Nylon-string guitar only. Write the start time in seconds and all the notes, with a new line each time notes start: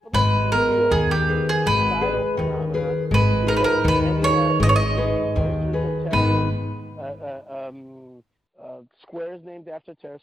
0.14 G#3
0.52 B3 G#4 A#4
0.90 D#3
1.29 G#4 B4
1.66 G#3
2.01 G#4 B4
2.37 D#3
2.74 G#4 A#4 B4
3.11 G#3
3.47 D#4 G#4 B4
3.84 D#3
4.22 D#4 G#4 B4
4.60 G#3
4.97 D#4 G#4 B4
5.36 D#3
5.73 D#4 G#4 B4
6.11 G#2 D#3 G#3 B3 D#4